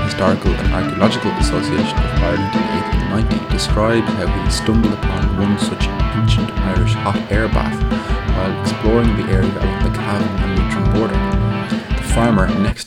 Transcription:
Already playing: D3 D4
0.08 ride
0.27 D3, snare, ride
0.46 B2 B3, kick, ride
0.64 D3 D4, kick, ride
0.81 D#5, ride
0.86 E5
1.01 F#3 F#4, snare, ride
1.06 B4
1.22 A4, ride
1.39 D3 D4, kick, ride
1.43 E5
1.59 B4, ride
1.78 D3, snare, ride
1.83 A4
1.96 B2 B3 D#5, kick, ride
2.01 E5
2.16 D3 D4 B4, kick, ride
2.36 A4, ride
2.54 G#3 E4 G#4 A4, snare, ride
2.74 snare
2.92 E2 E3, kick, crash
3.11 E2 G4
3.21 kick
3.30 E4, muted overdriven electric guitar stroke, snare, crash
3.50 D3 D4 G4, kick
3.68 E2 E4, kick, crash
3.82 F#4
3.87 E2 E3 G4
4.07 E4, muted overdriven electric guitar stroke, snare, crash
4.24 G2 G3 G4, kick
4.45 E2 E3 E4, kick, crash
4.64 E2 G4
4.75 kick
4.83 E4, muted overdriven electric guitar stroke, snare, crash
5.03 D3 D4 G4, kick
5.22 E2 E4, kick, crash
5.38 E2 F#4
5.42 E3 G4
5.61 E4, muted overdriven electric guitar stroke, snare, crash
5.79 G2 G3 G4, kick
5.99 A2 A3 E4, kick, crash
6.17 A2 E4
6.28 kick
6.38 muted overdriven electric guitar stroke, snare, crash
6.57 G2 G3, kick
6.76 A2, kick, crash
6.95 A2 A3
7.14 muted overdriven electric guitar stroke, snare, crash
7.33 C3 C4, kick
7.52 A2 A3, kick, crash
7.71 A2 G4
7.81 kick
7.91 E4, muted overdriven electric guitar stroke, snare, crash
8.09 G2 G3 G4, kick
8.28 G2 G3 E4, kick, crash
8.44 F#4
8.50 G4
8.66 A2 A3 E4, snare, crash
8.85 G4, kick
9.04 A2 A3 E4, kick, crash
9.23 A2
9.28 G4
9.33 kick
9.42 E4, muted overdriven electric guitar stroke, snare, crash
9.62 G2 G3 G4, kick
9.80 A2 E4, kick, crash
9.97 A2 A3 F#4
10.02 G4
10.19 E4, muted overdriven electric guitar stroke, snare, crash
10.38 C3 C4 G4, kick
10.56 A2 A3 E4, kick, crash
10.76 A2 G3 E4
10.85 kick
10.95 muted overdriven electric guitar stroke, snare, crash
11.13 G2 G3, kick
11.32 A2, kick, crash
11.50 A2 A3
11.70 muted overdriven electric guitar stroke, snare, crash
11.90 C3 C4, kick
12.09 D3 D4 G5, kick, crash
12.29 D3 E5
12.39 kick
12.47 D5, muted overdriven electric guitar stroke, snare, crash
12.67 B2 B3 B4, kick

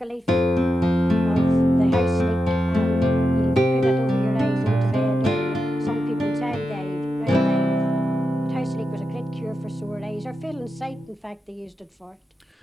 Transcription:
0.28 F2 F4
0.57 C4
0.82 F3
1.10 A3
1.36 C3
1.92 F2 F4
2.20 C4
2.46 F3
2.75 A3
3.02 C3
3.56 C3 G4
3.83 G4
4.09 G3
4.39 D4
4.66 A#2
4.94 C3
5.24 D3 A#3 D4 F4
5.55 F4
5.87 A#3
6.20 D4
6.53 D3
7.27 C3 E3 G3
7.32 C4 E4

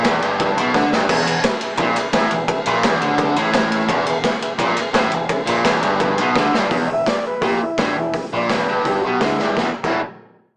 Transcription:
0.02 E1 E2 G#4 B4 E5, kick, snare, ride
0.22 G1 G2 G#4 B4 E5, ride
0.38 G#4 B4 E5, kick, ride
0.57 B1 B2 G#4 B4 E5, ride
0.72 D2 D3 G#4 B4 E5, kick, snare
0.92 G1 G2 G#4 B4 E5, snare
1.09 E1 E2 G#4 B4 E5, kick, crash
1.27 E1 E2 G#4 B4 F#5, ride
1.43 G#4 B4 E5, kick, snare, ride
1.61 G#4 B4 E5, ride
1.77 A#1 A#2 G#4 E5, kick, ride
1.81 B4
1.96 G#4 B4 E5, muted overdriven electric guitar stroke, muted picked electric bass stroke, ride
2.13 A1 A2 G#4 B4 E5, kick, snare, ride
2.31 E1 E2 G#4 B4 E5, ride
2.48 G#4 B4 E5, kick, ride
2.66 A#1 A#2 G#4 B4 E5, ride
2.83 E1 E2 G#4 B4 E5, kick, snare, ride
3.01 D2 D3 G#4 B4 C#5, ride
3.18 kick, ride
3.23 G#4 B4 E5
3.36 A1 A2, ride
3.42 G#4 B4 E5
3.54 G#4 B4 E5, kick, snare, ride
3.72 G#4 B4, ride
3.76 E5
3.89 E1 E2 G#4, kick, ride
3.93 B4 E5
4.06 E1 E2 G#4 B4 E5, ride
4.24 G#4 B4 E5, kick, snare, ride
4.42 G#4 B4 E5, ride
4.58 A#1 A#2 G#4, kick, ride
4.63 B4 E5
4.76 B4 E5, muted overdriven electric guitar stroke, muted picked electric bass stroke, ride
4.81 G#4
4.93 A1 A2 G#4 E5, kick, snare, ride
4.98 B4
5.11 E1 E2 G#4 B4 E5, ride
5.29 G#4 B4 E5, kick, ride
5.46 A#1 A#2 G#4 B4 E5, ride
5.63 E1 E2 G#4 B4 E5, kick, snare, ride
5.83 G1 G2 G#4 B4 E5, ride
6.00 G#4 B4 E5, kick, ride
6.18 B1 B2 G#4 B4 E5, ride
6.35 D2 D3 G#4 B4 E5, kick, snare
6.54 G1 G2 G#4 B4 E5, snare
6.71 E1 E2 G#4 B4 E5, kick, open hi-hat
6.87 E1 E2 G#4 D#5 E5
6.92 B4 E5
7.06 G#4 B4 D5 E5, kick, snare, open hi-hat
7.24 G#4 B4 E5
7.41 A#1 A#2 G4 G#4 B4 E5, kick, open hi-hat
7.59 E4 G#4 B4 E5, muted overdriven electric guitar stroke, muted picked electric bass stroke
7.78 A1 A2 D4 G#4 B4 C#5, kick, snare, open hi-hat
7.94 E1 E2 G#4 B4 D5
8.00 E4
8.12 G#4 B4 E5, kick, open hi-hat
8.33 A#1 A#2 G#4 B4 E5
8.37 D5
8.49 E1 E2 G#4 B4 E5, kick, snare, open hi-hat
8.53 B4
8.67 G1 G2 G#4 B4 E5
8.85 G4 G#4 B4 E5, kick, open hi-hat
9.01 B1 B2 F#4 G#4 B4
9.05 G4 E5
9.20 D2 D3 G#3 G#4 B4 E5, kick, snare, open hi-hat
9.26 E4
9.39 G1 G2 G#4 B4 E5, snare
9.55 E1 E2 B2 G#4 B4 E5, kick, snare
9.59 E3 E4
9.83 E1 E2 B2 E3 E4, kick, crash

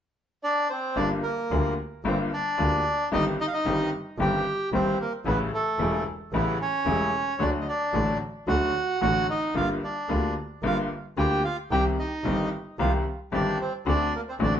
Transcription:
0.43 D4 D5
0.70 C4 C5
0.96 G1 G2 D3 G3 A#3 D4 F4 D5
1.23 A#3 A#4
1.51 D2 D3 G3 A#3 F4
2.04 G1 G2 D3 G3 A#3 C4 F4 C5
2.33 D4 D5
2.58 D2 D3 G3 A#3 F4
3.12 G1 G2 D#3 G3 C4 D#4 G4 D#5
3.40 D#4 D#5
3.48 F5
3.53 D#4 D#5
3.65 G1 G2 D#3 G3 C4 G4
4.18 G1 G2 D#3 G3 C4 G4 G5
4.72 G1 G2 D#3 G3 C4 G4 C5
5.00 A#3 A#4
5.25 A1 A2 C#3 G3 A3 B3 E4 B4
5.53 A3 A4
5.79 E1 E2 C#3 G3 A3 E4
6.32 A1 A2 C#3 G3 A3 B3 E4 B4
6.61 C#4 C#5
6.86 E1 E2 C#3 G3 A3 E4
7.39 D2 D3 F#3 A3 D4 F#4 D5
7.61 D#5
7.68 D4 D5
7.93 A1 A2 D3 F#3 A3 F#4
8.47 D2 D3 F#3 A3 F#4 F#5
9.01 A1 A2 D3 F#3 A3 F#4 F#5
9.30 D#4 D#5
9.55 G1 G2 D3 G3 A#3 F4 F5
9.84 D4 D5
10.09 D2 D3 G3 A#3 F4
10.62 G1 G2 D3 G3 A#3 F4 F5
11.17 D2 D3 G3 A#3 F4 G4 G5
11.45 F4 F5
11.70 C2 C3 D#3 G3 C4 G4 G5
11.99 D#4 D#5
12.24 G1 G2 D#3 G3 C4 G4
12.78 C2 C3 D#3 G3 C4 F4 G4 F5
13.32 G1 G2 D#3 G3 C4 D4 G4 D5
13.61 C4 C5
13.86 D2 D3 A3 C4 D4 F#4 D5
14.15 A#3 A#4
14.29 C4 C5
14.40 A1 A2 D3 A3 C4 F#4 D5
14.44 D4

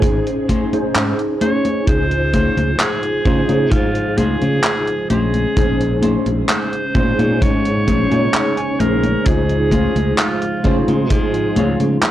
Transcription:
Already playing: C#4 D#4 G#4 C5
0.02 G#1, kick, closed hi-hat, high conga
0.27 closed hi-hat
0.48 C#4 D#4 G#4 C5, kick, closed hi-hat, high conga
0.72 C#4 D#4 G#4 C5, muted fingered electric bass stroke, closed hi-hat, high conga
0.95 G#2, clap, closed hi-hat, high conga
1.19 closed hi-hat
1.41 C#4 D#4 G#4 C5 C#5, closed hi-hat, high conga
1.65 closed hi-hat, high conga
1.86 C#2 C#3 F3 G#3 D#4 F4 G#4 C5, kick, closed hi-hat, high conga
2.11 closed hi-hat
2.33 C#4 F4 G#4 C5, kick, closed hi-hat, high conga
2.57 C#2, closed hi-hat, high conga
2.79 G#4, clap, closed hi-hat, high conga
3.03 closed hi-hat
3.25 C#3 C#4 D#4 F4 G#4 C5, kick, closed hi-hat, high conga
3.48 C#3 D#4 F4 G#4 C5, closed hi-hat, high conga
3.72 G#2 F4, kick, closed hi-hat, high conga
3.95 closed hi-hat
4.17 C#2 C#4 F4 G#4 C5, closed hi-hat, high conga
4.42 C#3, closed hi-hat, high conga
4.64 clap, closed hi-hat, high conga
4.88 closed hi-hat
5.10 A#1 A#3 C#4 D#4 G#4 C5, closed hi-hat, high conga
5.34 closed hi-hat, high conga
5.55 A#1 C#4 D#4 G#4 C5, kick, closed hi-hat, high conga
5.81 closed hi-hat
6.01 C#4 D#4 G#4 C5, closed hi-hat, high conga
6.26 A#1, closed hi-hat, high conga
6.49 C5, clap, closed hi-hat, high conga
6.73 closed hi-hat
6.94 A#2 C#4 D#4 G#4 C5, kick, closed hi-hat, high conga
7.18 A#2 C#4 D#4 G#4 C#5, closed hi-hat, high conga
7.42 G#2 C#5, kick, closed hi-hat, high conga
7.65 closed hi-hat
7.86 A#1 C#4 D#4 G#4 C5, kick, closed hi-hat, high conga
8.10 A#2 C#4 D#4 G#4 C#5, closed hi-hat, high conga
8.33 D#5, clap, closed hi-hat, high conga
8.57 G#5, closed hi-hat
8.79 A#1 C#4 D#4 G#4 A#4 C5, closed hi-hat, high conga
9.03 closed hi-hat, high conga
9.24 C#2 F3 D#4 F4 G#4 C5, kick, closed hi-hat, high conga
9.49 closed hi-hat
9.71 C#4 F4 G#4 C5, kick, closed hi-hat, high conga
9.96 C#2, closed hi-hat, high conga
10.18 F4, clap, closed hi-hat, high conga
10.42 closed hi-hat
10.63 C#3 C#4 D#4 F4 G#4 C5, kick, closed hi-hat, high conga
10.86 C#3 D#4 F4 G#4 C6, closed hi-hat, high conga
11.10 G#2 G#4, kick, closed hi-hat, high conga
11.34 closed hi-hat
11.56 C#2 C#4 F4 G#4 C#5, closed hi-hat, high conga
11.80 C#3, closed hi-hat, high conga
12.03 clap, closed hi-hat, high conga

